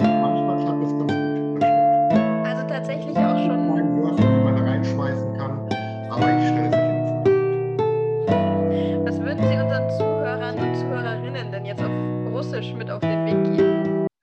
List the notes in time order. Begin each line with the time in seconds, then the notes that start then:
0.00 D3 A3 F4
0.04 F5
1.09 G5
1.61 F5
2.10 E3 A3 E4
2.16 C#5
3.15 F3 A3 D4
4.17 A2 F#3 C4
4.21 C5
5.71 G5
6.17 B2 D#3 B3
6.22 F#5
6.73 E5
7.25 G4
7.79 A4
8.27 G2 E3 B3
8.31 B4
9.38 A2 E3
9.42 E4 C5
10.00 A4
10.57 B2 E3 E4
10.61 F#4
11.78 B2 F#3 D#4
13.02 E3
13.31 G3
13.58 G3 E4 G4
13.85 E4